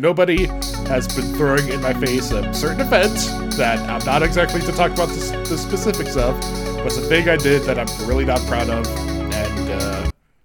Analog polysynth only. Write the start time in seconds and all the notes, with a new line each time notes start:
0.37 C#4
1.10 C#4
1.82 B3
2.31 A3
4.24 F#4
4.97 F#4
5.69 G#4
6.18 A4
8.11 E4
8.84 E4
9.56 C#4
10.05 C#4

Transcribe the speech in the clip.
Nobody has been throwing in my face a certain event that I'm not exactly to talk about the, the specifics of, but it's a thing I did that I'm really not proud of, and uh,